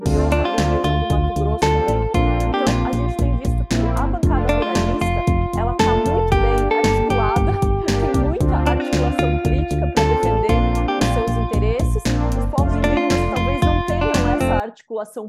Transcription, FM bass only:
X:1
M:4/4
L:1/8
Q:1/4=115
K:Dm
V:1 name="FM bass" clef=bass
D,,2 D,, D,, D,, D,, D,, A,,, | B,,,2 B,,, B,,, B,,, B,,, B,,, G,,, | F,,,2 F,,, F,,, F,,, F,,, F,,, F,,, | G,,,2 G,,, G,,, G,,, G,,, G,,, C,, |
D,,2 D,, D,, D,, D,, D,, A,,, | B,,,2 B,,, B,,, B,,, B,,, B,,, G,,, | F,,,2 F,,, F,,, F,,, F,,, F,,, F,,, |]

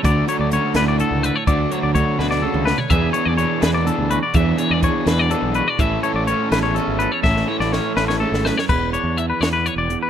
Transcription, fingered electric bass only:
X:1
M:6/8
L:1/16
Q:3/8=83
K:Emix
V:1 name="Fingered electric bass" clef=bass
D,,2 z D,,2 z D,,3 C,,2 z | D,,2 z D,,2 z D,,3 C,,2 z | E,,2 z E,,2 z E,,3 D,,2 z | E,,2 z E,,2 z E,,3 B,,,2 z |
A,,,2 z A,,,2 z A,,,3 G,,,2 z | A,,,2 z A,,,2 z A,,,3 G,,,2 z | E,,,3 E,,3 E,,3 E,,,2 z |]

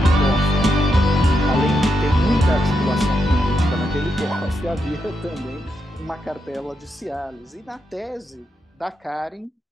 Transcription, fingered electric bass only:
X:1
M:4/4
L:1/8
Q:1/4=101
K:G
V:1 name="Fingered electric bass" clef=bass
G,,, G,,, G,,, G,,, G,,, D,, G,,, G,,, | G,,, D,, G,,, G,,, E,, G,,, G,, G,,, | A,,, A,,, A,,, A,,, A,,, E,, A,,, A,,, | G,,, D,, G,,, G,,, E,, G,,, G,, G,,, |]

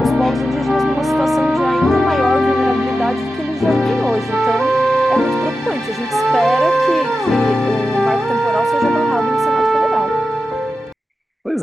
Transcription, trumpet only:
X:1
M:4/4
L:1/8
Q:"Swing" 1/4=66
K:Bb
V:1 name="Trumpet"
z G E F G3 z | z A c B z A c B | z G B2 A3 z |]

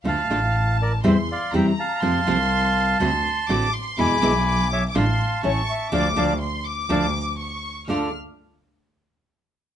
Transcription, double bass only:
X:1
M:4/4
L:1/8
Q:1/4=123
K:Dm
V:1 name="Double bass" clef=bass
D,, A,,,3 E,, z E,, z | F,, C,,3 D,, z A,,, z | E,, =B,,,3 A,,, z A,,, z | D,, D,, z2 D,, z3 |
D,, z6 z |]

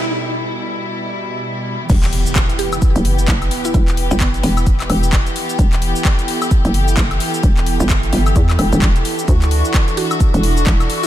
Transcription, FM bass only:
X:1
M:4/4
L:1/16
Q:"Swing 16ths" 1/4=130
K:Em
V:1 name="FM bass" clef=bass
z16 | E,,,3 z6 F,,,3 F,,,2 z2 | E,,,3 G,,,3 E,,,4 E,,,3 z3 | E,,,3 z6 F,,,3 F,,,2 z2 |
E,,,3 G,,,3 G,,,2 E,,2 E,,, E,,, E,,,2 z2 | D,,3 z6 E,,,3 E,,,2 z2 |]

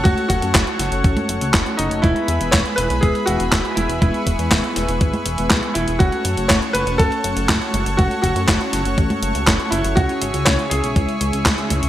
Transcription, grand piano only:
X:1
M:4/4
L:1/8
Q:1/4=121
K:F#m
V:1 name="Grand piano"
F F6 ^D | E2 c B G F2 E | E3 z4 E | F2 c B A4 |
F F6 E | F2 c G4- G |]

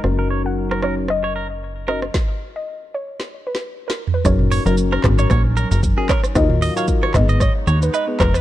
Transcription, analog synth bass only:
X:1
M:4/4
L:1/16
Q:"Swing 16ths" 1/4=114
K:F#
V:1 name="Analog synth bass" clef=bass
F,,,16 | z16 | F,,,3 F,,,3 G,,,2 A,,,3 F,,,2 z3 | D,,3 z3 G,,,3 z D,,2 z2 E,,,2 |]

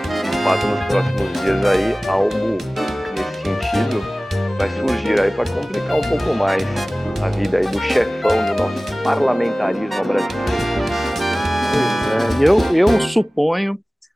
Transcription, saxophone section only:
X:1
M:4/4
L:1/8
Q:"Swing" 1/4=210
K:Eb
V:1 name="Saxophone section"
z4 z A c2 | c f2 e2 d d c | c2 z =A2 A c2 | d f2 e2 d2 c |
c2 z B2 A _c2 | c f2 e2 d2 c | c2 z3 G B c- | c f2 e3 B2 |
c6 z2 | z8 | z8 | z8 |]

